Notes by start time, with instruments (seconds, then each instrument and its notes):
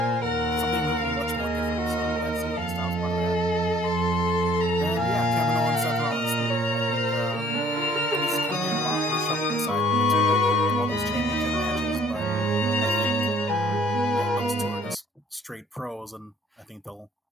Already playing: viola A#4, violin C5 G#5
0.22 cello D#2, violin A#4 F#5, viola A#4
0.62 viola A#4
0.99 violin F5
1.38 cello D#2, violin G#4 D#5
1.78 violin F#4, viola A#4
2.16 violin A#4
2.55 cello F2, violin A4 F5
2.99 viola A4, violin D#5
3.83 cello F2, violin C6
4.24 viola A4
4.61 violin A#5
4.96 cello A#2, viola A#4, violin F5 G#5
5.37 viola A#4
5.74 violin F#5
6.10 cello A#2, violin D#5 A#5
6.50 viola A#4, violin C#5
6.93 violin C5
7.35 cello D3, viola A#3, violin A#4 F6
7.54 viola D4
7.76 viola F4
7.95 viola A#4
8.14 viola F4
8.32 viola D4
8.51 cello D#3, viola F#3, violin F#4 D#6
8.72 viola A#3
8.90 viola D#4, violin G#4
9.11 viola F#4
9.29 viola D#4, violin A#4
9.50 viola A#3
9.68 cello G#2, viola G#3, violin B4 C#6
9.91 viola B3
10.12 viola D#4
10.31 viola F#4
10.51 viola D#4
10.70 viola B3
10.89 cello D#2, viola G#3, violin D#5 B5
11.12 viola B3
11.32 viola D#4
11.53 viola F#4
11.75 viola D#4
11.95 viola B3
12.16 cello G#2, viola F3, violin C#5 A#5
12.39 viola G#3
12.61 viola B3
12.83 viola F4
13.04 viola B3
13.27 viola G#3
13.47 cello G#2, viola F3, violin B4 G#5
13.71 viola G#3
13.94 viola B3
14.16 viola F4
14.39 viola B3, violin F5
14.61 viola G#3
14.84 cello A#2, viola F#3, violin A#4 D#5